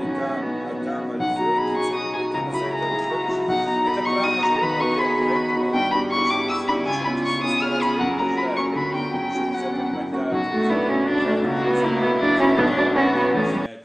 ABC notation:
X:1
M:3/4
L:1/8
Q:1/4=159
K:B
V:1 name="Violin"
F4- F z | f a b c' d' g | a b a3 z | f a b c' d' a |
b c' b3 z | [K:Bm] g b c' d' e' b | ^g b c' ^d' ^e' b | f ^a b c' b g |
g2 f2 z2 | F2 E2 D2 | F2 E4 | D2 F2 C2 |]
V:2 name="Cello"
C2 B,2 z2 | z2 G2 F2 | A2 G2 F2 | D4 F2 |
B2 G2 F2- | [K:Bm] F2 E4 | ^E4 ^G2 | ^A4 F2 |
C2 C D E F | F, A, B, C D A, | ^A, B, A, B, D C | B, D C B, A, G, |]
V:3 name="Grand piano"
B,,,2 [F,B,D]2 [F,B,D]2 | B,,, [F,DF]2 [F,DF]2 [F,DF] | C,, [F,EF]2 [F,EF]2 [F,EF] | B,,, [B,DF]2 [B,DF]2 [B,DF] |
D,, [B,DF]2 [B,DF]2 [B,DF] | [K:Bm] G,, [B,DG]2 [B,DG]2 [B,DG] | C,, [B,C^E]2 [B,CE]2 [B,CE] | F,, [^A,CF]2 [A,CF] D,, [B,DF] |
F,, [B,CF]2 [B,CF] F,, [^A,CF] | B,,, F D F F, F | C,, F E F F, F | B,,, F B F E,, [Cc] |]